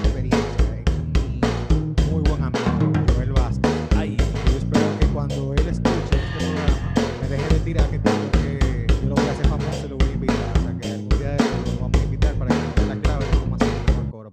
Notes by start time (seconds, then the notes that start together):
0.04 kick, closed hi-hat
0.18 G#1
0.31 snare, closed hi-hat
0.58 A#1, kick, closed hi-hat
0.87 D#2, kick, closed hi-hat
1.15 kick, closed hi-hat
1.28 C2
1.42 A#1, snare, closed hi-hat
1.70 D#3, kick, closed hi-hat
1.97 D#2, kick, closed hi-hat
2.11 F2
2.25 kick, closed hi-hat
2.39 D#2
2.53 muted fingered electric bass stroke, snare
2.66 D#2, high tom
2.80 D#3, mid tom
2.94 floor tom
3.08 G#1, kick, closed hi-hat
3.36 kick, closed hi-hat
3.50 C2
3.64 D#2, snare, closed hi-hat
3.91 G#2, kick, closed hi-hat
4.19 G#1, kick, closed hi-hat
4.34 snare
4.47 kick, closed hi-hat
4.61 A#1
4.74 G#2, snare, closed hi-hat
5.01 C#2, kick, closed hi-hat
5.30 closed hi-hat
5.57 kick, closed hi-hat
5.71 A#1
5.85 G#1, snare, closed hi-hat
6.12 F1, kick, crash
6.39 F2, closed hi-hat
6.55 snare
6.68 kick, closed hi-hat
6.82 F1
6.96 snare, closed hi-hat
7.22 F#1, open hi-hat
7.37 snare
7.50 G#1, kick, closed hi-hat
7.79 kick, closed hi-hat
7.91 G#1
8.04 G#2, snare, closed hi-hat
8.33 D#2, kick, snare, closed hi-hat
8.61 G#1, kick, closed hi-hat
8.89 kick, closed hi-hat
9.03 C2
9.16 snare, closed hi-hat
9.44 C#2, kick, closed hi-hat
9.59 snare
9.72 closed hi-hat
10.00 kick, closed hi-hat
10.14 A#1
10.28 G#1, snare, closed hi-hat
10.55 F2, kick, closed hi-hat
10.82 G#2, closed hi-hat
11.11 kick, closed hi-hat
11.25 G#1
11.38 snare, closed hi-hat
11.52 A#1
11.66 A#1, closed hi-hat
11.80 A1
11.94 G#1, kick, closed hi-hat
12.22 kick, closed hi-hat
12.35 G#1
12.48 D#2, snare, closed hi-hat
12.77 G#2, kick, snare, closed hi-hat
13.04 G#1, kick, closed hi-hat
13.20 snare
13.33 kick, closed hi-hat
13.46 A#1
13.60 G#1, snare, closed hi-hat
13.87 C#2, kick, closed hi-hat